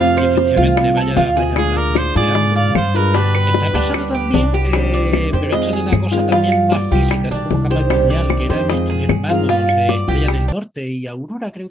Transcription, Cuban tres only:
Already playing: F4
0.17 C5
0.57 F4
0.97 A4
1.17 F4
1.37 G#4
1.76 D5
2.16 G#4
2.56 F5
2.95 B4
3.15 D4
3.35 B4
3.75 D4
4.14 G4
4.34 D4
4.54 G4
4.94 D5
5.33 C5
5.53 D#5
5.73 G#4
6.12 F5
6.32 F4
6.72 D5
6.92 G4
7.31 D4
7.71 C5
8.10 D5
8.50 C5
8.70 D#5
8.90 G#4
9.29 F5
9.49 F4
9.89 D5
10.08 G4
10.48 D4

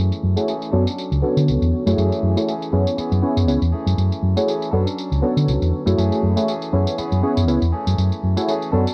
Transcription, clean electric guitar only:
Already playing: E3 A3 C#4 G#4
0.47 E3 A3 C#4 G#4
0.71 C#4 D4 A4
0.76 F#3
1.97 E3 A3 C#4 G#4
2.47 E3 A3 C#4 G#4
2.97 E3 B3 C#4 G#4
3.72 E3 A3 C#4 G#4
4.47 E3 A3 C#4 G#4
4.71 C#4 D4 A4
4.76 F#3
5.97 E3 A3 C#4 G#4
6.47 E3 A3 C#4 G#4
6.97 E3 B3 C#4 G#4
7.72 E3 A3 C#4 G#4
8.47 E3 A3 C#4 G#4
8.72 C#4 D4 A4
8.76 F#3

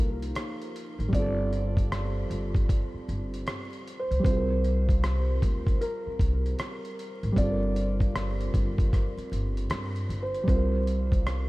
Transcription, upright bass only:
Already playing: C2
0.99 G#1
1.13 G1
2.30 G1
2.94 muted upright bass stroke
3.08 G1
4.11 C#2
4.25 C2
5.42 D2
6.06 muted upright bass stroke
6.19 C2
7.23 G#1
7.37 G1
8.54 G1
9.17 muted upright bass stroke
9.32 G1
9.70 G2
10.09 G1
10.48 C2

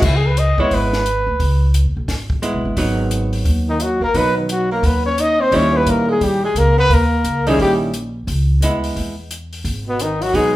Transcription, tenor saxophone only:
3.68 D#3
3.80 F#3
4.01 A#3
4.15 B3
4.36 D#3
4.49 F#3
4.71 A#3
4.85 B3
5.06 C#4
5.19 D#4
5.40 C4
5.52 C#4
5.74 B3
5.88 A#3
6.08 G#3
6.22 G3
6.43 G#3
6.57 A#3
6.78 B3
6.91 A#3
7.47 G#3
7.61 G3
9.87 B2
10.01 D#3
10.22 F#3
10.35 G#3

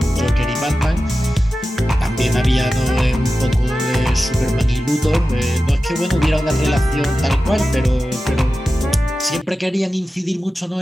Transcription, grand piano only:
0.01 B3 D4 F#4 G#4
0.16 B3 D4 F#4 G#4
1.78 A3 C4 E4 G4
2.17 A3 C4 E4 G4
2.31 A3 C4 E4 G4
3.12 A3 C4 E4 G4
3.94 A3 C4 E4 G4
4.34 A3 C4 E4 G4
4.48 A3 C4 E4 G4
6.10 A#3 D4 E4 G4
6.50 A#3 D4 E4 G4
6.64 A#3 D4 E4 G4
7.45 A#3 D4 E4 G4
8.26 A3 C4 E4 G4
8.66 A3 C4 E4 G4
8.80 A3 C4 E4 G4

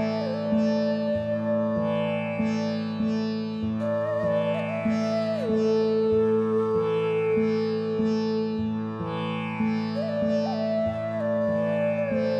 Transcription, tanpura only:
Already playing: A2 E3 A3
0.52 A3
1.15 A2
1.76 E3
2.39 A3
2.99 A3
3.62 A2
4.22 E3
4.85 A3
5.49 A3
6.11 A2
6.74 E3
7.36 A3
7.98 A3
8.58 A2
8.99 E3
9.59 A3
10.22 A3
10.86 A2
11.47 E3
12.11 A3

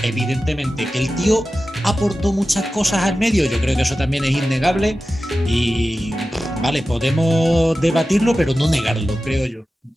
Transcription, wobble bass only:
Already playing: A2
0.34 G1
0.64 A1
1.01 A1
1.31 A1
1.75 A2
2.12 G1
2.42 D1
2.79 D1
3.09 D1
3.53 D2
3.90 A1
4.20 E1
4.57 E1
4.86 E1
5.31 E2
5.68 D1
5.97 A1
6.34 A1
6.64 A1
7.09 A2
7.45 G1
7.75 A1
8.12 A1
8.42 A1
8.86 A2
9.23 G1

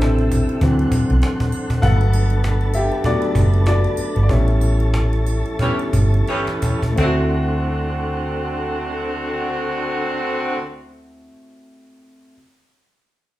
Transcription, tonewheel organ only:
Already playing: C3 G3 A3 E4
0.61 D3 C4 F#4
1.82 D3 B3 A4
4.29 E3 C#4
6.98 D3 A3 C4 F#4

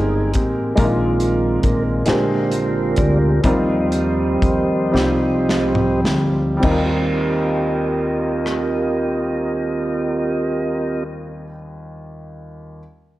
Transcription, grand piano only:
Already playing: G#2 G#3 C4 D#4 G4 A#4
0.75 A#2 G#3 A#3 D4 F4 A#4
0.84 D#4
2.06 A#2 G#3 C4 D4 G4 A#4
3.44 D#3 G3 C4 D#4 F4 A#4
4.92 G3 C4 D#4 F4 G4
6.57 G3 C4
6.63 D#2 D#4 F4
6.70 A#4

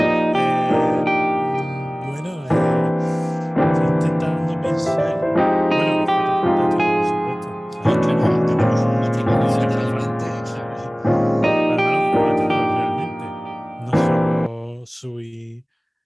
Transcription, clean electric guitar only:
0.00 D#4
0.35 G4
1.07 G4
5.71 D#4
6.08 G4
6.79 G#4
11.44 D#4
11.78 G4
12.50 G4

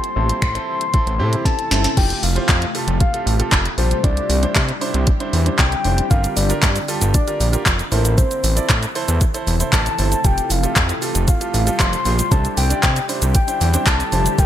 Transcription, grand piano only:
0.16 C4 E4 A4
0.55 C4 E4 A4
0.94 C4 E4 A4
1.19 C4 E4 G4
1.71 C4 E4 A4
1.97 F4 G4 A4
2.36 F4 G4 C5
2.75 F4 G4 A4
3.13 F4 G4 A4
3.39 F4 G4 A4
3.78 F4 G4 A4
4.03 D4 E4 C5
4.43 D4 E4 C5
4.81 D4 E4 C5
5.20 D4 E4 C5
5.46 D4 E4 C5
5.85 D4 E4 C5
6.10 F4 G4 A#4
6.50 F4 G4 A#4
6.88 F4 G4 A4
7.27 F4 G4 A#4
7.52 F4 G4 A#4
7.91 E4 A4 C5
8.56 E4 A4 D5
8.95 E4 A4 C5
9.34 E4 A4 C5
9.60 E4 A4 C5
9.99 E4 A4 C5
10.24 F4 G4 A4
10.63 F4 G4 A4
11.02 F4 G4 A4
11.41 F4 G4 A4
11.66 F4 G4 A4
12.05 F4 G4 C5
12.31 D4 E4 C5
12.70 D4 E4 D5
13.08 D4 E4 C5
13.47 D4 E4 C5
13.73 D4 E4 C5
14.12 D4 E4 C5
14.38 F4 G4 A#4

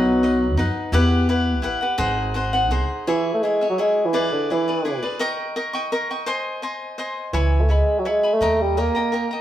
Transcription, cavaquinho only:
Already playing: D#4 B4 D#5 F#5
0.23 D#4 B4 D#5 F#5
0.57 D#4 B4 D#5 F#5
0.93 E4 G4 B4 F#5
1.29 E4 G4 B4 F#5
1.62 E4 G4 B4 F#5
1.81 G4 B4 F#5
1.98 D#4 G#4 C5 F#5
2.34 D#4 G#4 C5 F#5
2.53 G#4 C5 F#5
2.71 D#4 G#4 C5 F#5
3.07 E4 G#4 C#5 E5
3.43 E4 G#4 C#5 E5
3.61 G#4 C#5 E5
3.78 E4 G#4 C#5 E5
4.13 E4 G#4 B4 D5
4.50 E4 G#4 B4 D5
4.68 G#4 B4 D5
4.85 E4 G#4 B4 D5
5.03 G#4 B4 D5
5.19 A#4 D#5 G5 C#6
5.56 A#4 D#5 G5 C#6
5.73 D#5 G5 C#6
5.92 A#4 D#5 G5 C#6
6.11 D#5 G5 C#6
6.26 C5 D#5 G#5 C6
6.62 C5 D#5 G#5 C6
6.98 C5 D#5 G#5 C6
7.33 C#5 E5 G#5 B5
7.69 C#5 E5 G#5 B5
8.05 C#5 E5 G#5 B5
8.23 E5 G#5 B5
8.41 A#4 D#5 G5 A#5
8.77 A#4 D#5 G5 A#5
8.95 D#5 G5 A#5
9.12 A#4 D#5 G5 A#5
9.31 D#5 G5 A#5

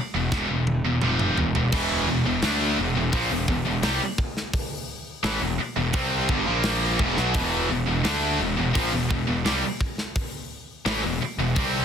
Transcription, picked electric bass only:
0.14 E1
0.32 E1
0.49 E1
0.84 E1
1.02 F1
1.37 E1
1.55 E1
1.72 E1
2.08 E1
2.25 E1
2.43 D2
2.78 E1
2.96 E1
3.13 A#1
3.31 E1
3.48 E1
3.65 E1
3.83 C2
5.24 A1
5.41 E1
5.60 muted picked electric bass stroke
5.77 E1
5.94 C2
6.29 G1
6.47 A#1
6.99 E1
7.17 B1
7.35 E1
7.70 E1
7.87 E1
8.05 D2
8.40 E1
8.58 E1
8.75 A#1
8.92 E1
9.10 E1
9.28 E1
9.45 C2
10.86 A1
11.04 E1
11.21 muted picked electric bass stroke
11.38 E1
11.56 C2

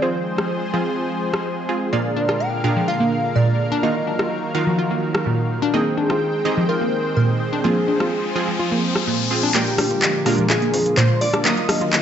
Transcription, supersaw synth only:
0.02 F3 C4 F4 G#4
0.74 F3 C4 F4 G#4
1.69 C4 F4 G#4
1.93 A#2 D4 F4 G#4 A#4 F5
2.64 A#2 D4 F4 G#4 A#4 F5
3.83 D#3 D#4 F4 F#4 A#4 F5
4.55 D#3 D#4 F4 F#4 A#4 F5
5.74 D#3 C4 D#4 G#4 D#5 G5
6.45 D#3 C4 D#4 G4 G#4 D#5
7.64 F3 C4 F4 G#4
8.36 F3 C4 F4 G#4
9.31 C4 F4 G#4
9.55 A#2 G#3 A#3 D4 F4 A#4
10.26 A#2 G#3 A#3 D4 F4 A#4
11.45 F#3 A#3 D#4 F4 A#4

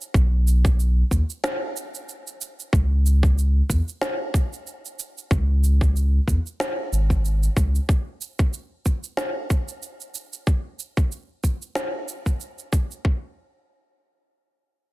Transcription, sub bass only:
0.14 B1
1.11 D#2
2.73 C#2
3.70 E2
5.31 C#2
6.28 E2
6.92 G#1
7.57 C#2

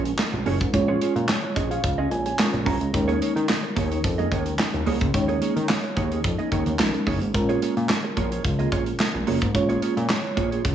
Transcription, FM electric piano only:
Already playing: G#3 C#4 F4 A#4
0.73 G#3 C#4 F4 C#5
1.56 D#5
1.71 F5
1.84 F5
2.11 G#5
2.26 G#5
2.39 G#3 C#4 F4 A#4 C#6
2.66 A#5
2.93 G#3 C#4 D#4 A#4
5.13 G#3 C#4 D#4 C#5
6.79 G#3 C#4 D#4 A#4
7.34 G#3 C4 F4 A#4
7.41 C#4
9.54 G#3 C#4 F4 C#5

